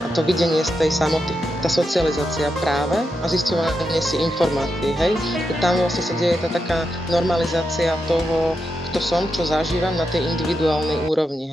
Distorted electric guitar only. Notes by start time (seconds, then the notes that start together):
Already playing: A#2 F3 A#3
0.11 F3 A#3
0.30 A#2 F3 A#3
0.49 F3 A#3
0.68 F2 C3 F3
1.05 F2 C3 F3
1.25 C3 F3
1.43 F2 C3 F3
1.82 muted distorted electric guitar stroke
2.01 C3 F3
2.19 D#3 A#3 D#4
2.38 A#3 D#4
2.56 D#3 A#3 D#4
2.93 D#3 A#3 D#4
3.12 A#3 D#4
3.32 D#3 A#3 D#4
3.51 A#3 D#4
3.69 G#2 D#3 G#3
4.07 G#2 D#3 G#3
4.25 D#3 G#3
4.43 G#2 D#3 G#3
4.82 muted distorted electric guitar stroke
5.01 D#3 G#3
5.19 A#2 F3 A#3
5.38 F3 A#3
5.56 A#2 F3 A#3
5.94 A#2 F3 A#3
6.12 F3 A#3
6.31 A#2 F3 A#3
6.50 F3 A#3
6.68 F2 C3 F3
7.45 D#3 A#3 D#4
8.20 F2 C3 F3
8.95 G#2 D#3 G#3
9.70 A#2 F3 A#3
10.45 D#3 A#3 D#4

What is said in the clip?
A to videnie z tej samoty. Tá socializácia práve a zisťovanie si informácií. Hej? Že tam vlastne sa deje tá taká normalizácia toho, kto som, čo zažívam na tej individuálnej úrovni.